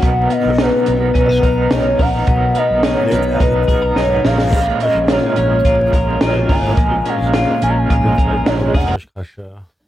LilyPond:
<<
  \new Staff \with { instrumentName = "Soft synth lead" } { \time 4/4 \key bes \phrygian \tempo 4 = 107 ges''8 dis''8 b'4 b'4 des''8 fis''8~ | fis''8 dis''8 des''4 b'4 des''8 f''8~ | f''8 ees''8 des''4 des''4 des''8 aes''8~ | aes''8 f''8 f''8 aes''32 bes''32 aes''4~ aes''16 des''8 ges''8 | }
  \new Staff \with { instrumentName = "Clean electric guitar" } { \time 4/4 \key bes \phrygian b,8 b8 dis'8 b8 des'16 dis'16 ais'8 dis'8 ais'8 | b,8 b8 dis'8 b8 dis'8 aes'16 ais'16 dis'8 bes,8 | bes,8 des'8 f'8 des'8 f'8 bes'8 f'8 bes'8 | bes,8 des'8 f'8 des'8 f'8 bes'4 aes'16 bes'16 | }
  \new Staff \with { instrumentName = "Overdriven electric guitar" } { \time 4/4 \key bes \phrygian <b, fis b dis' ais'>8 <b dis' ais'>8 <fis b dis' ais'>8 <b dis' ais'>8 <b, fis b dis' ais'>8 <b dis' ais'>8 <fis b dis' ais'>8 <b dis' ais'>8 | <b, fis b dis' ais'>8 <b dis' ais'>8 <fis b dis' ais'>8 <b dis' ais'>8 <b, fis b dis' ais'>8 <b dis' ais'>8 <fis b dis' ais'>8 <aes des' f' bes'>8 | <bes, f aes des' f' bes'>8 <aes des' f' bes'>8 <aes des' f' bes'>8 <aes des' f' bes'>8 <bes, f aes des' f' bes'>8 <aes des' f' bes'>8 <aes des' f' bes'>8 <aes des' f' bes'>8 | <bes, f aes des' f' bes'>8 <aes des' f' bes'>8 <aes des' f' bes'>8 <aes des' f' bes'>8 <bes, f aes des' f' bes'>8 <aes des' f' bes'>8 <aes des' f' bes'>8 <aes des' f' bes'>8 | }
  \new Staff \with { instrumentName = "Fingered electric bass" } { \clef bass \time 4/4 \key bes \phrygian b,,8 r16 b,,8 r16 b,,8 b,,8 b,,8 b,,8 ais,,8 | b,,8 r16 b,,8 r16 b,,8 b,,8 b,,8 b,,8 bes,,8~ | bes,,8 r16 bes,,8 r16 bes,,8 bes,,8 bes,,8 bes,,8 aes,,8 | bes,,8 r16 bes,,8 r16 bes,,8 bes,,8 bes,,8 bes,,8 f,,8 | }
  \new DrumStaff \with { instrumentName = "Drums" } \drummode { \time 4/4 <hh bd>8 hh8 <hh sn>8 hh8 <hh bd>8 <hh bd>8 <hh sn>8 <hho bd>8 | <hh bd>8 hh8 <hh sn>8 hh8 <hh bd>8 <hh bd>8 sn8 sn16 sn16 | <cymc bd>8 hh8 <hh sn>8 hh8 <hh bd>8 <hh bd>8 <hh sn>8 <hho bd>8 | <hh bd>8 hh8 <hh sn>8 hh8 <hh bd>8 <hh bd>8 <hh sn>8 <hho bd>8 | }
>>